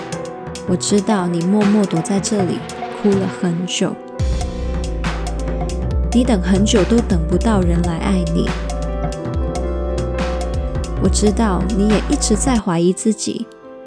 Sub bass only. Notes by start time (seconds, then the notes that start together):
4.20 B1
4.84 A1
5.70 B1
6.98 B1
7.62 B1
8.27 A1
9.55 B1
10.84 A1
11.05 B1
11.70 A1
12.55 B1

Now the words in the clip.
我知道你默默躲在这里。”哭了很久，你等很久都等不到人来爱你。我知道你也一直在怀疑自己，